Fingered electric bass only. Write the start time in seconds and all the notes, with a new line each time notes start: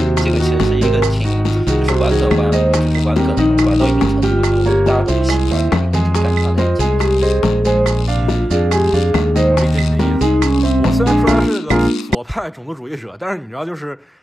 Already playing: D#2
0.60 G#1
1.67 C2
2.31 D#2
3.37 A#1
4.01 G1
5.09 C2
5.51 D#2
5.72 F2
6.79 C2
7.43 A#1
8.50 F2
8.93 F2
9.14 D#2
10.21 C2
10.85 A#1
11.27 A#1
11.70 A#1